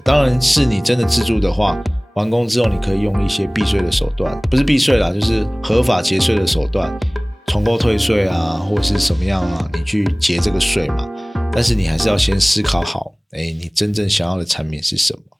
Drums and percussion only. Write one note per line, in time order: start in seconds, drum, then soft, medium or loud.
0.06 kick loud
1.21 cross-stick medium
1.86 kick loud
2.64 kick loud
3.61 cross-stick medium
3.79 cross-stick loud
4.44 kick loud
4.58 cross-stick medium
4.90 kick medium
4.90 cross-stick medium
5.22 kick loud
6.37 cross-stick loud
7.02 kick loud
7.16 cross-stick medium
7.48 kick medium
7.48 cross-stick medium
7.66 cross-stick medium
7.80 kick loud
8.77 cross-stick medium
8.95 cross-stick loud
9.60 kick medium
9.74 cross-stick loud
10.06 kick medium
10.06 cross-stick medium
10.38 kick loud
11.53 cross-stick loud
12.32 cross-stick loud
12.64 cross-stick medium
12.82 cross-stick medium